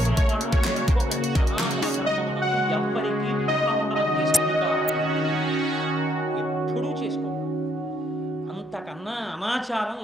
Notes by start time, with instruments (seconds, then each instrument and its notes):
Already playing: fingered electric bass A#1, analog synth pad C#3 A#3 F#4, synth pluck A#3 C#4 F#4 A#4 C#5
0.05 closed hi-hat
0.17 analog synth lead C#5, kick, closed hi-hat
0.29 closed hi-hat
0.41 closed hi-hat
0.52 synth pluck A#3 C#4 F#4 A#4 C#5, analog synth lead C#5, kick, closed hi-hat
0.64 snare, clap, closed hi-hat
0.76 closed hi-hat
0.88 synth pluck A#3 C#4 F#4 A#4 C5, kick, closed hi-hat
1.00 closed hi-hat
1.11 closed hi-hat
1.24 closed hi-hat
1.35 synth pluck A#3 C#4 F#4 A#4 D#5, kick, closed hi-hat
1.47 closed hi-hat
1.59 snare, clap, closed hi-hat
1.71 closed hi-hat
1.82 analog synth pad G#3, synth pluck C#4 D#4 F#4 G#4 C#5, open hi-hat
1.94 closed hi-hat
2.06 analog synth lead D#5
2.42 analog synth lead F#5
3.48 analog synth lead D#5
3.95 analog synth pad D#3 C#4 F#4, analog synth lead D#5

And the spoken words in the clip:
కులం వాళ్ళు అని మీరు అనుకోకండి. సనాతన ధర్మమునందు ఎవ్వరికీ పూర్ణముండనం చేసే అధికారం లేదు లేదు. ఎప్పుడూ చేసుకోకూడదు. అంతకన్నా అనాచారం